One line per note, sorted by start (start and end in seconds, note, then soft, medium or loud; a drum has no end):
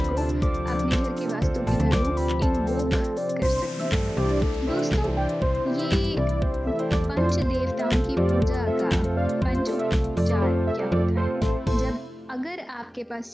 0.00 0.96 D2 medium
0.00 3.38 C3 medium
0.00 3.38 F3 medium
0.00 0.27 C4 medium
0.00 0.27 D4 medium
0.00 1.38 D4 medium
0.00 0.27 F4 medium
0.00 0.27 A4 medium
0.00 0.27 C5 medium
0.00 0.17 B5 medium
0.04 closed hi-hat medium
0.04 shaker medium
0.17 0.29 A5 loud
0.17 open hi-hat medium
0.17 shaker medium
0.29 closed hi-hat medium
0.29 shaker medium
0.42 0.77 C4 medium
0.42 0.77 D4 medium
0.42 0.77 F4 medium
0.42 0.77 A4 medium
0.42 0.77 C5 medium
0.42 1.13 D6 loud
0.42 kick loud
0.42 shaker medium
0.54 closed hi-hat medium
0.54 shaker medium
0.67 open hi-hat medium
0.67 shaker soft
0.79 closed hi-hat medium
0.79 shaker medium
0.92 1.27 C4 medium
0.92 1.27 D4 medium
0.92 1.27 F4 medium
0.92 1.27 A4 medium
0.92 1.27 C5 loud
0.92 kick loud
0.92 snare medium
0.92 clap loud
0.92 shaker medium
1.04 closed hi-hat medium
1.04 shaker medium
1.17 open hi-hat medium
1.17 shaker medium
1.29 closed hi-hat medium
1.29 shaker loud
1.42 1.51 D2 loud
1.42 1.77 C4 medium
1.42 3.40 C4 medium
1.42 1.77 D4 medium
1.42 1.77 F4 medium
1.42 1.77 A4 medium
1.42 1.77 C5 loud
1.42 kick loud
1.42 shaker medium
1.55 closed hi-hat soft
1.55 shaker soft
1.67 1.76 A1 loud
1.67 1.93 A5 loud
1.67 open hi-hat medium
1.67 shaker medium
1.80 2.96 D2 medium
1.80 closed hi-hat medium
1.80 shaker medium
1.92 2.27 C4 medium
1.92 2.27 D4 medium
1.92 2.27 F4 medium
1.92 2.27 A4 medium
1.92 2.27 C5 medium
1.92 2.18 D6 loud
1.92 kick loud
1.92 snare medium
1.92 clap loud
1.92 shaker medium
2.05 closed hi-hat medium
2.05 shaker medium
2.17 2.44 B5 loud
2.17 open hi-hat medium
2.17 shaker medium
2.29 clap medium
2.29 closed hi-hat medium
2.29 shaker medium
2.42 2.77 C4 medium
2.42 2.77 D4 medium
2.42 2.77 F4 medium
2.42 2.77 A4 medium
2.42 2.77 C5 medium
2.42 2.67 A5 medium
2.42 kick loud
2.42 shaker medium
2.54 closed hi-hat medium
2.54 shaker medium
2.67 3.19 A4 loud
2.67 open hi-hat medium
2.67 shaker medium
2.79 closed hi-hat medium
2.79 shaker medium
2.92 3.27 C4 medium
2.92 3.27 D4 medium
2.92 3.27 F4 medium
2.92 3.27 A4 medium
2.92 3.27 C5 medium
2.92 kick loud
2.92 snare medium
2.92 clap loud
2.92 shaker medium
3.04 closed hi-hat medium
3.04 shaker medium
3.17 3.42 D5 loud
3.17 open hi-hat medium
3.17 shaker medium
3.29 closed hi-hat medium
3.29 shaker medium
3.42 3.60 C2 loud
3.42 7.13 C3 medium
3.42 7.13 E3 medium
3.42 5.40 D4 medium
3.42 3.62 C5 loud
3.42 3.65 C5 loud
3.42 kick loud
3.42 downlifter medium
3.55 closed hi-hat soft
3.67 3.94 C5 loud
3.79 3.89 E5 medium
3.79 closed hi-hat medium
3.92 4.10 G2 medium
3.92 4.09 D4 medium
3.92 4.09 E4 medium
3.92 4.10 G4 medium
3.92 4.19 A4 loud
3.92 4.10 C5 medium
3.92 kick loud
3.92 snare medium
3.92 clap loud
4.04 closed hi-hat medium
4.17 4.71 C2 loud
4.17 4.52 D4 medium
4.17 4.52 E4 medium
4.17 4.52 G4 medium
4.17 4.44 G4 medium
4.17 4.52 C5 medium
4.17 4.52 D5 medium
4.29 closed hi-hat medium
4.42 4.67 A4 medium
4.42 kick loud
4.54 closed hi-hat soft
4.66 4.93 D4 medium
4.66 4.93 E4 medium
4.66 4.93 G4 medium
4.66 5.19 A4 loud
4.66 4.93 C5 medium
4.66 4.77 E5 medium
4.79 closed hi-hat medium
4.92 5.28 C2 loud
4.92 kick loud
4.92 snare medium
4.92 clap loud
5.04 5.48 D4 medium
5.04 5.48 E4 medium
5.04 5.48 G4 medium
5.04 5.48 C5 medium
5.04 closed hi-hat medium
5.17 5.44 D5 loud
5.17 5.27 G5 medium
5.29 closed hi-hat medium
5.42 5.60 C2 loud
5.42 7.15 E4 medium
5.42 5.62 C5 loud
5.42 5.67 C5 loud
5.42 kick loud
5.55 closed hi-hat soft
5.66 6.20 D4 medium
5.66 6.20 E4 medium
5.66 6.20 G4 medium
5.66 6.20 C5 medium
5.66 5.94 C5 loud
5.79 5.89 E5 medium
5.79 closed hi-hat medium
5.92 6.10 G2 medium
5.92 6.19 G4 medium
5.92 kick loud
5.92 snare medium
5.92 clap loud
6.04 closed hi-hat medium
6.17 6.71 C2 loud
6.17 6.52 D5 medium
6.17 6.43 D5 loud
6.29 closed hi-hat medium
6.41 6.68 D4 medium
6.41 6.68 E4 medium
6.41 6.68 G4 medium
6.41 6.68 C5 medium
6.41 6.69 C5 loud
6.41 kick loud
6.54 closed hi-hat medium
6.67 7.18 A4 loud
6.67 6.77 E5 medium
6.79 7.06 D4 medium
6.79 7.06 E4 medium
6.79 7.06 G4 medium
6.79 7.06 C5 loud
6.79 closed hi-hat medium
6.92 7.10 E2 loud
6.92 7.02 D5 medium
6.92 kick loud
6.92 snare medium
6.92 clap loud
7.04 closed hi-hat medium
7.17 7.71 F2 loud
7.17 11.38 C3 medium
7.17 11.38 A3 medium
7.17 7.77 C4 medium
7.17 7.77 F4 medium
7.17 11.38 F4 medium
7.17 7.77 A4 medium
7.17 7.27 C5 loud
7.17 7.77 C5 medium
7.17 7.44 D5 loud
7.29 closed hi-hat medium
7.42 7.62 C5 loud
7.42 7.66 C5 loud
7.42 kick loud
7.54 closed hi-hat soft
7.67 7.93 C5 loud
7.79 7.89 E5 medium
7.79 closed hi-hat medium
7.92 8.10 C2 medium
7.92 8.09 C4 medium
7.92 8.09 F4 medium
7.92 8.18 A4 medium
7.92 8.10 A4 medium
7.92 8.10 C5 medium
7.92 kick loud
7.92 snare medium
7.92 clap loud
8.04 closed hi-hat medium
8.16 8.71 F2 loud
8.16 8.52 C4 medium
8.16 8.52 F4 medium
8.16 8.41 G4 medium
8.16 8.52 A4 medium
8.16 8.52 C5 medium
8.16 8.52 D5 medium
8.29 closed hi-hat medium
8.42 8.65 A4 medium
8.42 kick loud
8.54 closed hi-hat soft
8.66 8.93 C4 medium
8.66 8.93 F4 medium
8.66 8.93 A4 medium
8.66 9.18 A4 medium
8.66 8.93 C5 medium
8.66 8.77 E5 medium
8.79 closed hi-hat medium
8.92 9.28 F2 loud
8.92 kick loud
8.92 snare medium
8.92 clap loud
9.04 9.48 C4 medium
9.04 9.48 F4 medium
9.04 9.48 A4 medium
9.04 9.48 C5 medium
9.04 closed hi-hat medium
9.17 9.43 D5 medium
9.17 9.27 F5 medium
9.29 closed hi-hat medium
9.42 9.60 F2 loud
9.42 9.68 C5 loud
9.42 9.62 C5 loud
9.42 kick loud
9.55 closed hi-hat soft
9.66 10.20 C4 medium
9.66 10.20 F4 medium
9.66 10.20 A4 medium
9.66 9.79 A4 medium
9.66 10.20 D5 medium
9.66 open hi-hat medium
9.79 10.14 A4 medium
9.79 9.89 E5 medium
9.79 closed hi-hat medium
9.92 10.10 C2 medium
9.92 kick loud
9.92 snare medium
9.92 clap loud
10.04 closed hi-hat medium
10.17 10.71 F2 loud
10.17 11.13 A4 medium
10.17 10.52 D5 medium
10.17 open hi-hat medium
10.29 closed hi-hat medium
10.42 10.68 C4 medium
10.42 10.68 F4 medium
10.42 10.68 A4 medium
10.42 10.68 C5 loud
10.67 10.77 E5 medium
10.79 11.06 C4 medium
10.79 11.06 F4 medium
10.79 11.06 A4 medium
10.79 11.06 D5 loud
10.92 11.28 F2 loud
10.92 11.02 D5 medium
11.17 11.40 C4 medium
11.17 11.42 F4 medium
11.17 11.40 A4 medium
11.17 11.40 C5 medium
11.17 11.27 C5 medium
11.42 11.56 A1 loud
11.42 11.65 C3 medium
11.42 11.65 A3 medium
11.42 11.56 C4 medium
11.42 11.56 E4 medium
11.42 11.65 E4 medium
11.42 11.56 A4 medium
11.42 11.56 C5 medium
11.42 kick loud
11.42 snare medium
11.67 11.90 A1 loud
11.67 11.90 C4 medium
11.67 11.90 E4 medium
11.67 11.90 A4 medium
11.67 11.90 C5 medium
11.67 kick loud
11.67 crash medium